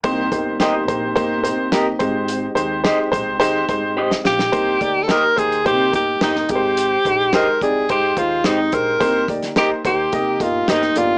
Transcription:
<<
  \new Staff \with { instrumentName = "Clean electric guitar" } { \time 4/4 \key c \minor \tempo 4 = 107 r4 <g' bes' ees''>16 r4. r16 <g' bes' ees''>16 r8. | r4 <g' c'' ees''>16 r4. r16 <g' c'' ees''>16 r8. | r4 <g' bes' ees''>16 r4. r16 <g' bes' ees''>16 r8. | r4 <g' c'' ees''>16 r4. r16 <g' c'' ees''>16 r8. |
r4 <g' bes' ees''>16 r4. r16 <g' bes' ees''>16 r8. | }
  \new Staff \with { instrumentName = "Alto saxophone" } { \time 4/4 \key c \minor r1 | r2. r8 g'8~ | g'8.~ g'32 a'32 bes'8 aes'8 g'8 g'8 ees'8 g'8~ | g'4 bes'8 aes'8 g'8 f'8 ees'8 bes'8~ |
bes'8 r8 g'8 g'4 f'8 ees'8 f'8 | }
  \new Staff \with { instrumentName = "Upright piano" } { \time 4/4 \key c \minor << { r1 | r2. c''16 ees''16 f''16 g''16~ | g''16 r2. r8. | r1 |
r1 | } \\ { <bes ees' g' c''>8 <bes ees' g' c''>8 <bes ees' g' c''>8 <bes ees' g' c''>8 <bes ees' g' c''>8 <bes ees' g' c''>8 <bes ees' g' ees''>8 <aes ees' g' c''>8~ | <aes ees' g' c''>8 <aes ees' g' c''>8 <aes ees' g' c''>8 <aes ees' g' c''>8 <aes ees' g' c''>8 <aes ees' g' c''>8 r4 | <bes ees' g' c''>8 <bes ees' g' d''>8 <bes ees' g' c''>8 <bes ees' g' c''>8 <bes ees' g' c''>8 <bes ees' g' bes'>8 <bes ees' g' c''>8 <aes ees' g' bes' c''>8~ | <aes ees' g' bes' c''>8 <aes ees' g' c''>8 <aes ees' g' c''>8 <aes ees' g' d''>8 <aes ees' g' c''>8 <aes ees' g' c''>8 <aes ees' g' c''>8 <aes ees' g' c''>8 |
<bes ees' g' c''>8 <bes ees' g' d''>8 <bes ees' g' c''>8 <bes ees' g' c''>8 <bes ees' g' ees''>8 <bes ees' g' ees''>8 <bes ees' g' c''>8 <bes ees' g' d''>8 | } >> }
  \new Staff \with { instrumentName = "Tonewheel organ" } { \time 4/4 \key c \minor << { <c' g'>1~ | <c' g'>1 | r1 | r1 |
r1 | } \\ { <bes ees'>2.~ <bes ees'>8 <aes ees'>8~ | <aes ees'>1 | r1 | r1 |
r1 | } >> }
  \new Staff \with { instrumentName = "Upright bass" } { \clef bass \time 4/4 \key c \minor c,8 g,,4 bes,,8 g,,8 c4 aes,,8~ | aes,,8 ees,8. r16 bes,,16 c,16 ees,8 aes,4 bes,,8 | c,8 d,8 r8 ees,8 c8 g,,8 g,,8 aes,,8~ | aes,,8 bes,,8 r8 c,8 aes,8 ees,8 aes,,8 bes,,8 |
c,8 d,8 r8 ees,8 c8 g,,8 g,,8 g,,8 | }
  \new DrumStaff \with { instrumentName = "Drums" } \drummode { \time 4/4 <hh bd>8 <hh bd>8 <hh sn>8 <hh bd>8 <hh bd>8 hh8 <hh sn>8 <hh bd>8 | hh8 hh8 <hh sn>8 <hh bd>8 hh8 <hh bd>8 r16 sn16 sn16 sn16 | <hh bd>8 <hh bd>8 <hh sn>8 <hh bd>16 hh16 <hh bd>8 <hh bd>8 <hh sn>16 sn16 <hh bd>8 | hh8 <hh bd>8 <hh sn>8 <hh bd>8 <hh bd>8 <hh bd>8 <hh sn>8 <hh bd>8 |
<hh bd>8 <hh bd>16 <hh sn>16 <hh sn>8 <hh bd>8 <hh bd>8 <hh bd>8 <hh sn>16 sn16 hh8 | }
>>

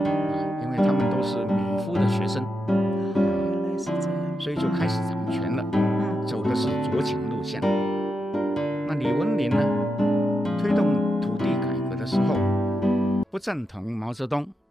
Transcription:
\new Staff \with { instrumentName = "Nylon-string guitar" } { \time 4/4 \key d \minor \tempo 4 = 127 << { <g bes d'>4 r8 <g bes d'>4. <g bes d'>8 r8 | <g cis' f'>4 r8 <g cis' f'>4 <g cis' f'>4. | <f c' e'>4 r8 <f c' e'>4. <f c' e'>4 | <g c' ees'>4. <a c' fis'>4 <a c' fis'>4. |
\key g \minor <d' f' bes'>4 r8 <d' f' bes'>4. <d' f' bes'>4 | <aes c' d'>8 r8 <aes c' d'>4. <aes c' d'>4. | <g b e'>4 r8 <g b e'>4. <g b e'>4 | } \\ { ees2 bes,2 | a,2 r2 | d2 a,2 | a,2 d2 |
g2 d2 | bes,2 f2 | c2 g,2 | } >> }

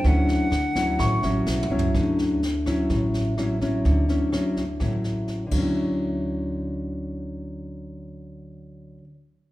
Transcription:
<<
  \new Staff \with { instrumentName = "Grand piano" } { \time 4/4 \key d \major \tempo 4 = 126 r2 cis'''2~ | cis'''8 r2. r8 | r1 | r1 |
r1 | }
  \new Staff \with { instrumentName = "Flute" } { \time 4/4 \key d \major fis''2.~ fis''8 r8 | r1 | r1 | r1 |
r1 | }
  \new Staff \with { instrumentName = "Nylon-string guitar" } { \time 4/4 \key d \major << { <fis cis' e'>4 r8 <fis cis' e'>4 <fis cis' e'>4 <fis cis' e'>8~ | <fis cis' e'>4 r8 <fis cis' e'>4. <fis cis' e'>8 <fis cis' e'>8~ | <fis cis' e'>8 <fis cis' e'>8 <fis cis' e'>8 r8 <fis cis' e'>4. <d fis cis' e'>8~ | <d fis cis' e'>1~ |
<d fis cis' e'>1 | } \\ { d2 a,2 | d2 a,2 | d2 a,4. r8 | r1 |
r1 | } >> }
  \new Staff \with { instrumentName = "Upright bass" } { \clef bass \time 4/4 \key d \major d,4 d,4 a,,8 a,,8 b,,8 cis,8 | d,2 a,,2 | d,2 a,,4. d,8~ | d,1~ |
d,1 | }
  \new DrumStaff \with { instrumentName = "Drums" } \drummode { \time 4/4 <bd sn>8 sn8 <ss sn>8 <bd sn>8 <bd ss sn>8 sn8 \tuplet 3/2 { sn8 toml8 tomfh8 } | <bd ss sn>8 sn8 sn8 <bd ss sn>8 <bd sn>8 sn8 <ss sn>8 <bd sn>8 | <bd sn>8 sn8 <ss sn>8 <bd sn>8 <bd ss sn>8 sn8 sn8 <cymc bd>8 | r4 r4 r4 r4 |
r4 r4 r4 r4 | }
>>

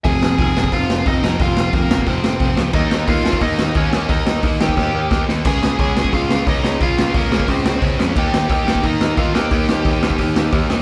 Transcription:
<<
  \new Staff \with { instrumentName = "Lead electric guitar" } { \time 4/4 \key f \minor \tempo 4 = 178 <aes' aes''>4 <aes' aes''>4 <f' f''>4 <ees' ees''>4 | <f' f''>4 <bes bes'>4 <c' c''>8 <c' c''>4 r8 | <ees' ees''>4 <f' f''>4 <ees' ees''>4 <des' des''>4 | <ees' ees''>4 r8 <g' g''>2 r8 |
<aes' aes''>4 <aes' aes''>4 <f' f''>4 <ees' ees''>4 | <f' f''>4 <bes bes'>4 <c' c''>8 <c' c''>4 r8 | <g' g''>4 <g' g''>4 <ees' ees''>4 <f' f''>8 <g' g''>8~ | <g' g''>2.~ <g' g''>8 r8 | }
  \new Staff \with { instrumentName = "Overdriven electric guitar" } { \clef bass \time 4/4 \key f \minor <f, c f>4 <f, c f>8 <f, c f>8 <f, c f>4 <f, c f>8 <f, c f>8 | <f, c f>4 <f, c f>8 <f, c f>8 <f, c f>4 <f, c f>8 <f, c f>8 | <ees bes ees'>4 <ees bes ees'>8 <ees bes ees'>8 <ees bes ees'>4 <ees bes ees'>8 <ees bes ees'>8 | <ees bes ees'>4 <ees bes ees'>8 <ees bes ees'>8 <ees bes ees'>4 <ees bes ees'>8 <ees bes ees'>8 |
<des aes des'>4 <des aes des'>8 <des aes des'>8 <des aes des'>4 <des aes des'>8 <des aes des'>8 | <des aes des'>4 <des aes des'>8 <des aes des'>8 <des aes des'>4 <des aes des'>8 <des aes des'>8 | <ees bes ees'>4 <ees bes ees'>8 <ees bes ees'>8 <ees bes ees'>4 <ees bes ees'>8 <ees bes ees'>8 | <ees bes ees'>4 <ees bes ees'>8 <ees bes ees'>8 <ees bes ees'>4 <ees bes ees'>8 <ees bes ees'>8 | }
  \new Staff \with { instrumentName = "Picked electric bass" } { \clef bass \time 4/4 \key f \minor f,,8 f,,8 f,,8 f,,8 f,,8 f,,8 f,,8 f,,8 | f,,8 f,,8 f,,8 f,,8 f,,8 f,,8 f,,8 des,8 | ees,8 ees,8 ees,8 ees,8 ees,8 ees,8 ees,8 ees,8 | ees,8 ees,8 ees,8 ees,8 ees,8 ees,8 ees,8 ees,8 |
des,8 des,8 des,8 des,8 des,8 des,8 des,8 des,8 | des,8 des,8 des,8 des,8 des,8 des,8 des,8 f,8 | ees,8 ees,8 ees,8 ees,8 ees,8 ees,8 ees,8 ees,8 | ees,8 ees,8 ees,8 ees,8 ees,8 ees,8 ees,8 ees,8 | }
  \new DrumStaff \with { instrumentName = "Drums" } \drummode { \time 4/4 <hho bd>8 sn8 <hho bd>8 sn16 bd16 <hho bd>8 sn8 <hho bd>8 sn8 | <hho bd>8 sn8 <hho bd>8 sn16 bd16 <hho bd>8 sn8 <hho bd>8 sn8 | <cymc bd>8 sn8 <hho bd>8 sn16 bd16 <hho bd>8 sn8 <hho bd>8 sn8 | <hho bd>8 sn8 <hho bd>8 sn16 bd16 <bd sn>4 <bd sn>8 sn8 |
<cymc bd>8 sn8 <hho bd>8 sn16 bd16 <hho bd>8 sn8 <hho bd>8 sn8 | <hho bd>8 sn8 <hho bd>8 sn16 bd16 <hho bd>8 sn8 <hho bd>8 sn8 | <cymc bd>8 sn8 <hho bd>8 sn16 bd16 <hho bd>8 sn8 <hho bd>8 sn8 | <hho bd>8 sn8 <hho bd>8 sn16 bd16 <hho bd>8 sn8 <hho bd>8 sn8 | }
>>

